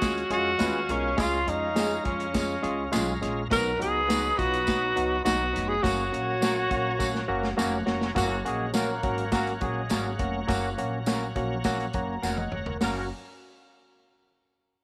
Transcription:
Already playing: upright bass D#2, tenor saxophone F#4, tonewheel organ C#5 F5 G#5
0.01 tine electric piano G#3 C#4 F4 G#4, horn section G#3 C#5 F5, kick, snare, closed hi-hat, tambourine
0.17 closed hi-hat
0.30 upright bass F2, tine electric piano G#3 C#4 F4 G#4, tenor saxophone F#4, closed hi-hat
0.59 upright bass D#2, tine electric piano G#3 C#4 F4 B4, clean electric guitar G#3 C#4 F4 G#4, snare, closed hi-hat, tambourine
0.89 upright bass B1, tine electric piano G#3 C#4 F4 A#4, tenor saxophone C#4, snare, closed hi-hat
1.17 upright bass C#2, tine electric piano G#3 C#4 F4 G#4, tonewheel organ A#5, kick, snare, closed hi-hat, tambourine
1.21 tenor saxophone F4
1.46 upright bass F2, tine electric piano G#3 C#4 F4 G#4, tenor saxophone D#4, closed hi-hat
1.75 tine electric piano G#3 C#4 F4 G#4, clean electric guitar G#3 C#4 F4 G#4, snare, closed hi-hat, tambourine
2.04 upright bass F2, tine electric piano G#3 C#4 F4 G#4, tenor saxophone C#4, kick, closed hi-hat
2.20 closed hi-hat
2.34 tine electric piano G#3 C#4 F4 G#4, kick, snare, closed hi-hat, tambourine
2.62 upright bass C#2, tine electric piano G#3 C#4 F4 G#4, closed hi-hat
2.91 upright bass B1, tine electric piano G#3 C#4 F4 G#4 C#6, clean electric guitar G#3 C#4 F4 G#4, snare, closed hi-hat, tambourine
3.21 upright bass A#1, tine electric piano G#3 C#4 F4 G#4, snare, closed hi-hat
3.50 upright bass B1, tine electric piano F#3 B3 D#4 F#4, horn section F#3 D#4 B4, tenor saxophone A#4, tonewheel organ D#5 F#5 B5, kick, snare, closed hi-hat, tambourine
3.79 upright bass C#2, tine electric piano F#3 B3 D#4 F#4, tenor saxophone G#4, closed hi-hat
4.08 tine electric piano F#3 B3 D#4 F#4, clean electric guitar B3 D#4 F#4 B4, snare, closed hi-hat, tambourine
4.38 upright bass B1, tine electric piano F#3 B3 D#4 F4, tenor saxophone F#4, kick, closed hi-hat
4.53 closed hi-hat
4.67 tine electric piano F#3 B3 D#4 F#4, kick, snare, closed hi-hat, tambourine
4.96 upright bass C#2, tine electric piano F#3 B3 D#4 F#4, closed hi-hat
5.25 upright bass B1, tine electric piano F#3 B3 D#4 F#4, clean electric guitar B3 D#4 F#4 B4, tenor saxophone F#4, snare, closed hi-hat, tambourine
5.53 upright bass F1, tine electric piano F#3 B3 D#4 F#4, snare, closed hi-hat
5.68 tenor saxophone G#4
5.82 upright bass F#1, tine electric piano F#3 A#3 C#4 F#4, horn section A#3 F#4 C#5, tenor saxophone F#4, tonewheel organ C#5 A#5, kick, snare, closed hi-hat, tambourine
6.12 tine electric piano F#3 A#3 C#4 F#4, closed hi-hat
6.41 tine electric piano F#3 A#3 C#4 F#4, clean electric guitar A#3 C#4 F#4 A#4, snare, closed hi-hat, tambourine
6.70 upright bass A#1, tine electric piano F#3 A#3 C#4 F#4, kick, closed hi-hat
6.99 tine electric piano F#3 A#3 C#4 F#4, kick, snare, tambourine
7.15 snare
7.28 upright bass F#1, tine electric piano F#3 A#3 C#4 F#4
7.43 snare
7.57 upright bass F1, tine electric piano F#3 A#3 C#4 F#4, clean electric guitar A#3 C#4 F#4 A#4, snare, tambourine
7.86 upright bass F1, tine electric piano F#3 A#3 C#4 F#4, snare
8.01 snare
8.15 upright bass F#1, tine electric piano F#3 A#3 C#4 F#4, horn section F#3 F#4, tonewheel organ C#5 F#5 A#5, kick, snare, closed hi-hat, tambourine
8.44 tine electric piano F#3 A#3 C#4 F#4, horn section G#3 G#4, closed hi-hat
8.73 tine electric piano F#3 A#3 C#4 F#4, clean electric guitar A#3 C#4 F#4 A#4, horn section A#3 A#4, snare, closed hi-hat, tambourine
9.03 upright bass G#1, tine electric piano F#3 A#3 C#4 F#4, kick, closed hi-hat
9.18 closed hi-hat
9.32 tine electric piano F#3 A#3 C#4 F#4, horn section A#3 A#4, kick, snare, closed hi-hat, tambourine
9.47 closed hi-hat
9.61 upright bass A#1, tine electric piano F#3 A#3 C#4 F#4, horn section G#3 G#4, kick, closed hi-hat
9.89 upright bass G#1, tine electric piano F#3 A#3 C#4 F#4, clean electric guitar A#3 C#4 F#4 A#4, snare, closed hi-hat, tambourine
10.19 upright bass F1, tine electric piano F#3 A#3 C#4 F#4, kick, closed hi-hat
10.47 upright bass F#1, tine electric piano F#3 A#3 C#4 F#4, kick, snare, closed hi-hat, tambourine
10.77 upright bass A#1, tine electric piano F#3 A#3 C#4 F#4, closed hi-hat
11.06 tine electric piano F#3 A#3 C#4 F#4, clean electric guitar A#3 C#4 F#4 A#4, snare, closed hi-hat, tambourine
11.36 upright bass A#1, tine electric piano F#3 A#3 C#4 F#4, kick, closed hi-hat
11.64 tine electric piano F#3 A#3 C#4 F#4, kick, snare, closed hi-hat, tambourine
11.80 closed hi-hat
11.93 upright bass F#1, tine electric piano F#3 A#3 C#4 F#4 A#5, kick, closed hi-hat
12.22 upright bass F1, clean electric guitar A#3 C#4 F#4 A#4, tine electric piano A#4 F#5, snare, tambourine
12.37 tine electric piano D#5, high tom
12.52 upright bass F1, tine electric piano C#5, mid tom
12.66 tine electric piano A#4, floor tom
12.81 upright bass F#1, tine electric piano F#3 A#3 C#4 F#4, horn section F#3 C#4 A#4, clean electric guitar A#3 C#4 F#4 A#4, tonewheel organ F#4 A#4 C#5, snare, open hi-hat, tambourine

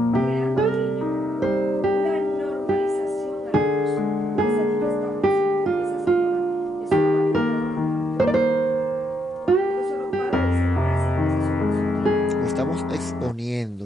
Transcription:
Already playing: grand piano A#2 F3 A#3, nylon-string guitar F4
0.13 grand piano C3, nylon-string guitar G4
0.56 grand piano G3, nylon-string guitar A#4
1.01 grand piano D#4
1.42 grand piano G3, nylon-string guitar C5
1.84 nylon-string guitar G4
2.69 nylon-string guitar G4
3.54 grand piano D3, nylon-string guitar G#4
3.97 grand piano G#3
4.38 grand piano A#3, nylon-string guitar G#4
4.81 grand piano D4
5.23 nylon-string guitar G4
5.66 nylon-string guitar F4
6.07 nylon-string guitar F4
6.91 grand piano D#3, nylon-string guitar G4
7.35 grand piano A#3, nylon-string guitar A#4
7.77 grand piano D#3
8.20 grand piano A#3, nylon-string guitar C5
8.27 nylon-string guitar D5
8.34 nylon-string guitar C5
9.48 nylon-string guitar G4
10.13 nylon-string guitar G4
10.33 grand piano F2, nylon-string guitar A#4
10.76 grand piano C3
11.17 grand piano D#3
11.61 grand piano G#3
12.05 nylon-string guitar G#4

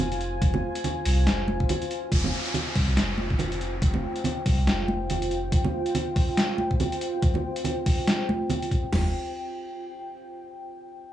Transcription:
Already playing: sub bass F1, ambient pad F4 C5 G#5
0.12 closed hi-hat
0.21 closed hi-hat
0.42 sub bass F1, kick, closed hi-hat
0.54 high conga, low conga
0.75 closed hi-hat
0.84 closed hi-hat, low conga
1.05 sub bass C2, open hi-hat
1.27 sub bass F1, snare, closed hi-hat
1.48 high conga
1.60 kick
1.69 closed hi-hat, low conga
1.82 closed hi-hat
1.91 closed hi-hat
2.12 sub bass F1, ambient pad F4 C5 G5, kick, closed hi-hat, downlifter
2.24 high conga, low conga
2.46 closed hi-hat
2.54 closed hi-hat, low conga
2.76 sub bass C2, kick, open hi-hat
2.97 sub bass F1, snare, closed hi-hat
3.18 high conga
3.30 kick
3.39 closed hi-hat, low conga
3.52 closed hi-hat
3.61 closed hi-hat
3.82 sub bass F1, kick, closed hi-hat
3.94 high conga, low conga
4.16 closed hi-hat
4.24 closed hi-hat, low conga
4.46 sub bass C2, kick, open hi-hat
4.67 sub bass F1, snare, closed hi-hat
4.88 high conga
5.10 closed hi-hat, low conga
5.22 closed hi-hat
5.31 closed hi-hat
5.52 kick, closed hi-hat
5.64 high conga, low conga
5.86 closed hi-hat
5.95 closed hi-hat, low conga
6.16 kick, open hi-hat
6.37 snare, closed hi-hat
6.58 high conga
6.71 kick
6.80 closed hi-hat, low conga
6.92 closed hi-hat
7.01 closed hi-hat
7.22 kick, closed hi-hat
7.34 high conga, low conga
7.56 closed hi-hat
7.64 closed hi-hat, low conga
7.86 kick, open hi-hat
8.07 snare, closed hi-hat
8.29 high conga
8.50 closed hi-hat, low conga
8.62 closed hi-hat
8.71 kick, closed hi-hat
8.93 sub bass F1, snare, floor tom, crash

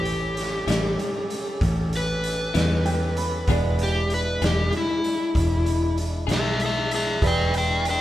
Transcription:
Already playing: fingered electric bass A1, tonewheel organ C#4 G4 A4, upright piano E4 G4 B4 C#5, electric slide guitar G4
0.05 closed hi-hat
0.37 snare, closed hi-hat
0.67 fingered electric bass A1, clean electric guitar A2 G3 C#4 E4, snare, closed hi-hat
0.99 closed hi-hat
1.30 closed hi-hat
1.61 fingered electric bass A1, kick, closed hi-hat
1.93 closed hi-hat
1.97 electric slide guitar B4
2.24 closed hi-hat
2.54 fingered electric bass E2, clean electric guitar A2 G3 C#4 E4, snare, closed hi-hat
2.86 upright piano G5, closed hi-hat
3.17 upright piano B5, closed hi-hat
3.47 fingered electric bass E1, clean electric guitar E3 B3 D4 G#4, tonewheel organ G#3 D4 E4, upright piano G#3 B4 D5 F#5, kick, closed hi-hat
3.79 closed hi-hat
3.83 electric slide guitar G4
4.10 closed hi-hat
4.14 electric slide guitar B4
4.42 fingered electric bass E1, clean electric guitar E3 B3 D4 G#4, snare, closed hi-hat
4.46 electric slide guitar G4
4.72 closed hi-hat
4.77 electric slide guitar E4
5.04 closed hi-hat
5.35 fingered electric bass E1, kick, closed hi-hat
5.66 closed hi-hat
5.98 closed hi-hat
6.27 fingered electric bass B1, clean electric guitar E3 B3 D4 G#4, closed hi-hat
6.31 electric slide guitar G#4 E5, snare
6.60 closed hi-hat
6.65 electric slide guitar G#4 E5
6.91 electric slide guitar G#4, closed hi-hat
6.95 electric slide guitar E5
7.20 fingered electric bass E1, tonewheel organ G#3 D4 E4, upright piano E4 G#4 B4, kick, closed hi-hat
7.24 electric slide guitar B4 G5, upright piano D5
7.54 electric slide guitar B4, closed hi-hat
7.58 electric slide guitar G5
7.85 closed hi-hat
7.89 electric slide guitar B4 G5

